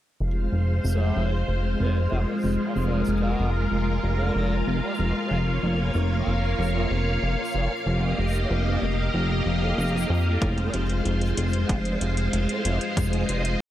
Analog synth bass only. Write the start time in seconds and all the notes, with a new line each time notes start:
0.20 F1
0.52 F1
0.84 F1
1.16 F1
1.48 F1
1.80 F1
2.12 F1
2.44 F1
2.76 F1
3.08 F1
3.40 F1
3.72 F1
4.03 F1
4.35 F1
4.67 F1
4.99 F1
5.31 F1
5.63 F1
5.95 F1
6.27 F1
6.59 F1
6.91 F1
7.23 F1
7.54 F1
7.86 F1
8.18 F1
8.50 F1
8.82 F1
9.14 F1
9.46 F1
9.78 F1
10.10 F2
10.42 F1
10.74 F1
11.06 F1
11.37 F1
11.69 F1
12.01 F1
12.33 F1
12.65 F1
12.97 F1
13.29 F1